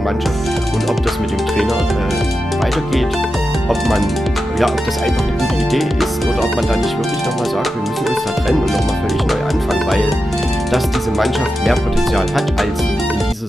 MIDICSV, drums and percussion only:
0, 0, Header, 1, 2, 480
1, 0, Start_track
1, 0, Key_signature, -1, "minor"
1, 0, Tempo, 410959
1, 300, Time_signature, 4, 2, 24, 8
1, 15564, End_track
2, 0, Start_track
2, 0, Title_t, "Drums"
2, 300, Note_on_c, 9, 36, 111
2, 300, Note_on_c, 9, 42, 65
2, 300, Note_on_c, 9, 49, 101
2, 417, Note_off_c, 9, 36, 0
2, 417, Note_off_c, 9, 42, 0
2, 417, Note_off_c, 9, 49, 0
2, 540, Note_on_c, 9, 42, 62
2, 601, Note_off_c, 9, 42, 0
2, 601, Note_on_c, 9, 42, 62
2, 660, Note_off_c, 9, 42, 0
2, 660, Note_on_c, 9, 36, 97
2, 660, Note_on_c, 9, 42, 66
2, 721, Note_off_c, 9, 42, 0
2, 721, Note_on_c, 9, 42, 63
2, 777, Note_off_c, 9, 36, 0
2, 780, Note_off_c, 9, 42, 0
2, 780, Note_on_c, 9, 42, 85
2, 860, Note_off_c, 9, 42, 0
2, 860, Note_on_c, 9, 42, 69
2, 941, Note_off_c, 9, 42, 0
2, 941, Note_on_c, 9, 42, 53
2, 1022, Note_off_c, 9, 42, 0
2, 1022, Note_on_c, 9, 42, 83
2, 1139, Note_off_c, 9, 42, 0
2, 1140, Note_on_c, 9, 36, 107
2, 1256, Note_off_c, 9, 36, 0
2, 1259, Note_on_c, 9, 42, 81
2, 1260, Note_on_c, 9, 39, 127
2, 1376, Note_off_c, 9, 42, 0
2, 1377, Note_off_c, 9, 39, 0
2, 1500, Note_on_c, 9, 42, 43
2, 1617, Note_off_c, 9, 42, 0
2, 1620, Note_on_c, 9, 42, 76
2, 1737, Note_off_c, 9, 42, 0
2, 1740, Note_on_c, 9, 37, 65
2, 1740, Note_on_c, 9, 42, 75
2, 1857, Note_off_c, 9, 37, 0
2, 1857, Note_off_c, 9, 42, 0
2, 1861, Note_on_c, 9, 37, 97
2, 1978, Note_off_c, 9, 37, 0
2, 1981, Note_on_c, 9, 42, 82
2, 2097, Note_off_c, 9, 42, 0
2, 2100, Note_on_c, 9, 36, 91
2, 2216, Note_off_c, 9, 36, 0
2, 2220, Note_on_c, 9, 36, 108
2, 2220, Note_on_c, 9, 42, 63
2, 2337, Note_off_c, 9, 36, 0
2, 2337, Note_off_c, 9, 42, 0
2, 2461, Note_on_c, 9, 42, 60
2, 2462, Note_on_c, 9, 46, 77
2, 2541, Note_off_c, 9, 42, 0
2, 2541, Note_on_c, 9, 42, 63
2, 2578, Note_off_c, 9, 46, 0
2, 2580, Note_on_c, 9, 36, 96
2, 2621, Note_off_c, 9, 42, 0
2, 2621, Note_on_c, 9, 42, 64
2, 2697, Note_off_c, 9, 36, 0
2, 2699, Note_off_c, 9, 42, 0
2, 2699, Note_on_c, 9, 42, 83
2, 2815, Note_off_c, 9, 42, 0
2, 2942, Note_on_c, 9, 42, 83
2, 3059, Note_off_c, 9, 42, 0
2, 3060, Note_on_c, 9, 36, 110
2, 3176, Note_off_c, 9, 36, 0
2, 3179, Note_on_c, 9, 42, 84
2, 3180, Note_on_c, 9, 39, 127
2, 3296, Note_off_c, 9, 42, 0
2, 3297, Note_off_c, 9, 39, 0
2, 3420, Note_on_c, 9, 36, 100
2, 3420, Note_on_c, 9, 42, 76
2, 3537, Note_off_c, 9, 36, 0
2, 3537, Note_off_c, 9, 42, 0
2, 3661, Note_on_c, 9, 37, 66
2, 3661, Note_on_c, 9, 42, 76
2, 3778, Note_off_c, 9, 37, 0
2, 3778, Note_off_c, 9, 42, 0
2, 3782, Note_on_c, 9, 37, 97
2, 3898, Note_off_c, 9, 37, 0
2, 3901, Note_on_c, 9, 36, 107
2, 3901, Note_on_c, 9, 42, 76
2, 4018, Note_off_c, 9, 36, 0
2, 4018, Note_off_c, 9, 42, 0
2, 4140, Note_on_c, 9, 42, 65
2, 4141, Note_on_c, 9, 36, 110
2, 4257, Note_off_c, 9, 36, 0
2, 4257, Note_off_c, 9, 42, 0
2, 4381, Note_on_c, 9, 42, 63
2, 4441, Note_off_c, 9, 42, 0
2, 4441, Note_on_c, 9, 42, 63
2, 4500, Note_on_c, 9, 36, 94
2, 4501, Note_off_c, 9, 42, 0
2, 4501, Note_on_c, 9, 42, 64
2, 4560, Note_off_c, 9, 42, 0
2, 4560, Note_on_c, 9, 42, 64
2, 4617, Note_off_c, 9, 36, 0
2, 4621, Note_off_c, 9, 42, 0
2, 4621, Note_on_c, 9, 42, 86
2, 4700, Note_off_c, 9, 42, 0
2, 4700, Note_on_c, 9, 42, 68
2, 4781, Note_off_c, 9, 42, 0
2, 4781, Note_on_c, 9, 42, 53
2, 4862, Note_off_c, 9, 42, 0
2, 4862, Note_on_c, 9, 42, 82
2, 4979, Note_off_c, 9, 42, 0
2, 4980, Note_on_c, 9, 36, 105
2, 5097, Note_off_c, 9, 36, 0
2, 5100, Note_on_c, 9, 42, 82
2, 5101, Note_on_c, 9, 39, 126
2, 5217, Note_off_c, 9, 42, 0
2, 5218, Note_off_c, 9, 39, 0
2, 5341, Note_on_c, 9, 42, 44
2, 5458, Note_off_c, 9, 42, 0
2, 5461, Note_on_c, 9, 42, 73
2, 5578, Note_off_c, 9, 42, 0
2, 5581, Note_on_c, 9, 42, 76
2, 5582, Note_on_c, 9, 37, 65
2, 5698, Note_off_c, 9, 37, 0
2, 5698, Note_off_c, 9, 42, 0
2, 5702, Note_on_c, 9, 37, 97
2, 5819, Note_off_c, 9, 37, 0
2, 5822, Note_on_c, 9, 42, 83
2, 5939, Note_off_c, 9, 42, 0
2, 5940, Note_on_c, 9, 36, 89
2, 6057, Note_off_c, 9, 36, 0
2, 6061, Note_on_c, 9, 36, 111
2, 6061, Note_on_c, 9, 42, 64
2, 6178, Note_off_c, 9, 36, 0
2, 6178, Note_off_c, 9, 42, 0
2, 6303, Note_on_c, 9, 46, 80
2, 6419, Note_off_c, 9, 46, 0
2, 6421, Note_on_c, 9, 36, 94
2, 6538, Note_off_c, 9, 36, 0
2, 6541, Note_on_c, 9, 42, 51
2, 6658, Note_off_c, 9, 42, 0
2, 6661, Note_on_c, 9, 42, 90
2, 6778, Note_off_c, 9, 42, 0
2, 6783, Note_on_c, 9, 42, 84
2, 6900, Note_off_c, 9, 42, 0
2, 6900, Note_on_c, 9, 36, 107
2, 7017, Note_off_c, 9, 36, 0
2, 7020, Note_on_c, 9, 42, 80
2, 7022, Note_on_c, 9, 39, 127
2, 7137, Note_off_c, 9, 42, 0
2, 7138, Note_off_c, 9, 39, 0
2, 7261, Note_on_c, 9, 36, 99
2, 7261, Note_on_c, 9, 42, 77
2, 7377, Note_off_c, 9, 42, 0
2, 7378, Note_off_c, 9, 36, 0
2, 7500, Note_on_c, 9, 42, 75
2, 7617, Note_off_c, 9, 42, 0
2, 7622, Note_on_c, 9, 37, 96
2, 7739, Note_off_c, 9, 37, 0
2, 7740, Note_on_c, 9, 42, 77
2, 7741, Note_on_c, 9, 36, 105
2, 7857, Note_off_c, 9, 42, 0
2, 7858, Note_off_c, 9, 36, 0
2, 7861, Note_on_c, 9, 42, 42
2, 7978, Note_off_c, 9, 42, 0
2, 7980, Note_on_c, 9, 42, 65
2, 8097, Note_off_c, 9, 42, 0
2, 8221, Note_on_c, 9, 42, 60
2, 8280, Note_off_c, 9, 42, 0
2, 8280, Note_on_c, 9, 42, 62
2, 8340, Note_off_c, 9, 42, 0
2, 8340, Note_on_c, 9, 42, 63
2, 8400, Note_off_c, 9, 42, 0
2, 8400, Note_on_c, 9, 42, 63
2, 8461, Note_off_c, 9, 42, 0
2, 8461, Note_on_c, 9, 42, 86
2, 8541, Note_off_c, 9, 42, 0
2, 8541, Note_on_c, 9, 42, 67
2, 8621, Note_off_c, 9, 42, 0
2, 8621, Note_on_c, 9, 42, 50
2, 8702, Note_off_c, 9, 42, 0
2, 8702, Note_on_c, 9, 42, 83
2, 8819, Note_off_c, 9, 42, 0
2, 8939, Note_on_c, 9, 42, 84
2, 8940, Note_on_c, 9, 39, 127
2, 9056, Note_off_c, 9, 42, 0
2, 9057, Note_off_c, 9, 39, 0
2, 9181, Note_on_c, 9, 42, 43
2, 9297, Note_off_c, 9, 42, 0
2, 9300, Note_on_c, 9, 42, 75
2, 9417, Note_off_c, 9, 42, 0
2, 9421, Note_on_c, 9, 37, 65
2, 9421, Note_on_c, 9, 42, 78
2, 9538, Note_off_c, 9, 37, 0
2, 9538, Note_off_c, 9, 42, 0
2, 9542, Note_on_c, 9, 37, 95
2, 9659, Note_off_c, 9, 37, 0
2, 9662, Note_on_c, 9, 42, 84
2, 9778, Note_off_c, 9, 42, 0
2, 9780, Note_on_c, 9, 36, 89
2, 9897, Note_off_c, 9, 36, 0
2, 9901, Note_on_c, 9, 36, 116
2, 9901, Note_on_c, 9, 42, 65
2, 10017, Note_off_c, 9, 42, 0
2, 10018, Note_off_c, 9, 36, 0
2, 10140, Note_on_c, 9, 42, 63
2, 10141, Note_on_c, 9, 46, 80
2, 10221, Note_off_c, 9, 42, 0
2, 10221, Note_on_c, 9, 42, 63
2, 10258, Note_off_c, 9, 46, 0
2, 10261, Note_on_c, 9, 36, 98
2, 10301, Note_off_c, 9, 42, 0
2, 10301, Note_on_c, 9, 42, 65
2, 10377, Note_off_c, 9, 36, 0
2, 10379, Note_off_c, 9, 42, 0
2, 10379, Note_on_c, 9, 42, 86
2, 10496, Note_off_c, 9, 42, 0
2, 10622, Note_on_c, 9, 42, 80
2, 10739, Note_off_c, 9, 42, 0
2, 10740, Note_on_c, 9, 36, 107
2, 10857, Note_off_c, 9, 36, 0
2, 10860, Note_on_c, 9, 42, 84
2, 10861, Note_on_c, 9, 39, 126
2, 10976, Note_off_c, 9, 42, 0
2, 10977, Note_off_c, 9, 39, 0
2, 11100, Note_on_c, 9, 36, 101
2, 11100, Note_on_c, 9, 42, 77
2, 11217, Note_off_c, 9, 36, 0
2, 11217, Note_off_c, 9, 42, 0
2, 11340, Note_on_c, 9, 37, 66
2, 11340, Note_on_c, 9, 42, 78
2, 11456, Note_off_c, 9, 42, 0
2, 11457, Note_off_c, 9, 37, 0
2, 11461, Note_on_c, 9, 37, 99
2, 11578, Note_off_c, 9, 37, 0
2, 11580, Note_on_c, 9, 42, 74
2, 11581, Note_on_c, 9, 36, 101
2, 11697, Note_off_c, 9, 42, 0
2, 11698, Note_off_c, 9, 36, 0
2, 11820, Note_on_c, 9, 36, 114
2, 11820, Note_on_c, 9, 42, 64
2, 11937, Note_off_c, 9, 36, 0
2, 11937, Note_off_c, 9, 42, 0
2, 12060, Note_on_c, 9, 42, 62
2, 12120, Note_off_c, 9, 42, 0
2, 12120, Note_on_c, 9, 42, 62
2, 12180, Note_off_c, 9, 42, 0
2, 12180, Note_on_c, 9, 36, 98
2, 12180, Note_on_c, 9, 42, 61
2, 12240, Note_off_c, 9, 42, 0
2, 12240, Note_on_c, 9, 42, 61
2, 12297, Note_off_c, 9, 36, 0
2, 12300, Note_off_c, 9, 42, 0
2, 12300, Note_on_c, 9, 42, 88
2, 12380, Note_off_c, 9, 42, 0
2, 12380, Note_on_c, 9, 42, 65
2, 12460, Note_off_c, 9, 42, 0
2, 12460, Note_on_c, 9, 42, 53
2, 12542, Note_off_c, 9, 42, 0
2, 12542, Note_on_c, 9, 42, 84
2, 12659, Note_off_c, 9, 42, 0
2, 12660, Note_on_c, 9, 36, 108
2, 12777, Note_off_c, 9, 36, 0
2, 12780, Note_on_c, 9, 42, 83
2, 12781, Note_on_c, 9, 39, 125
2, 12897, Note_off_c, 9, 42, 0
2, 12898, Note_off_c, 9, 39, 0
2, 13021, Note_on_c, 9, 42, 45
2, 13137, Note_off_c, 9, 42, 0
2, 13141, Note_on_c, 9, 42, 74
2, 13257, Note_off_c, 9, 42, 0
2, 13260, Note_on_c, 9, 42, 78
2, 13261, Note_on_c, 9, 37, 67
2, 13377, Note_off_c, 9, 37, 0
2, 13377, Note_off_c, 9, 42, 0
2, 13382, Note_on_c, 9, 37, 98
2, 13499, Note_off_c, 9, 37, 0
2, 13502, Note_on_c, 9, 42, 82
2, 13618, Note_off_c, 9, 42, 0
2, 13620, Note_on_c, 9, 36, 92
2, 13737, Note_off_c, 9, 36, 0
2, 13740, Note_on_c, 9, 42, 63
2, 13741, Note_on_c, 9, 36, 110
2, 13857, Note_off_c, 9, 36, 0
2, 13857, Note_off_c, 9, 42, 0
2, 13981, Note_on_c, 9, 46, 80
2, 14098, Note_off_c, 9, 46, 0
2, 14100, Note_on_c, 9, 36, 96
2, 14217, Note_off_c, 9, 36, 0
2, 14221, Note_on_c, 9, 42, 51
2, 14338, Note_off_c, 9, 42, 0
2, 14341, Note_on_c, 9, 42, 90
2, 14457, Note_off_c, 9, 42, 0
2, 14463, Note_on_c, 9, 42, 83
2, 14579, Note_off_c, 9, 42, 0
2, 14580, Note_on_c, 9, 36, 103
2, 14696, Note_off_c, 9, 36, 0
2, 14699, Note_on_c, 9, 42, 81
2, 14701, Note_on_c, 9, 39, 127
2, 14816, Note_off_c, 9, 42, 0
2, 14817, Note_off_c, 9, 39, 0
2, 14940, Note_on_c, 9, 36, 100
2, 14940, Note_on_c, 9, 42, 75
2, 15057, Note_off_c, 9, 36, 0
2, 15057, Note_off_c, 9, 42, 0
2, 15180, Note_on_c, 9, 42, 77
2, 15297, Note_off_c, 9, 42, 0
2, 15302, Note_on_c, 9, 37, 102
2, 15419, Note_off_c, 9, 37, 0
2, 15421, Note_on_c, 9, 36, 103
2, 15421, Note_on_c, 9, 42, 77
2, 15537, Note_off_c, 9, 42, 0
2, 15538, Note_off_c, 9, 36, 0
2, 15564, End_track
0, 0, End_of_file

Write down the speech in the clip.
Mannschaft und ob das mit dem Trainer äh, weitergeht, ob man ja, ob das einfach eine gute Idee ist oder ob man da nicht wirklich nochmal sagt, wir müssen uns da trennen und nochmal völlig neu anfangen, weil dass diese Mannschaft mehr Potenzial hat, als sie in dieser